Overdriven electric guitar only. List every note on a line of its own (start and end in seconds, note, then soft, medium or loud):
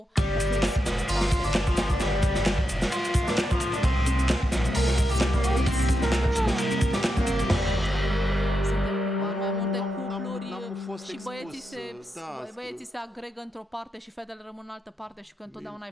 0.17 0.62 G3 medium
0.63 0.73 G3 medium
1.09 1.43 F4 medium
1.44 1.66 D4 medium
1.67 1.89 F3 loud
1.90 1.98 D4 medium
2.00 2.45 G3 medium
2.46 2.56 G3 medium
2.92 3.26 F4 medium
3.27 3.49 D4 medium
3.50 3.72 F3 loud
3.73 3.81 D4 medium
3.84 4.28 C4 medium
4.29 4.39 C4 medium
4.75 5.09 A#4 medium
5.11 5.32 G4 medium
5.34 5.55 A#3 loud
5.57 5.65 G4 medium
5.67 6.11 C4 medium
6.12 6.23 C4 medium
6.58 6.93 A#4 medium
6.94 7.16 G4 medium
7.17 7.38 A#3 loud
7.40 7.48 G4 medium
7.50 7.71 G3 medium